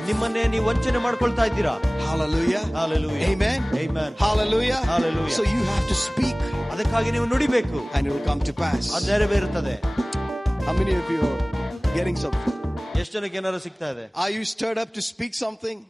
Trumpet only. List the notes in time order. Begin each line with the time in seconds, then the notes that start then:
Already playing: G4
0.59 C5
1.21 A#4
1.71 A#4
4.97 G4
5.28 C5
6.22 A#4
6.71 A#4
9.97 G4
10.60 C5
10.91 A#4
11.53 A#4
11.85 C5
12.16 G4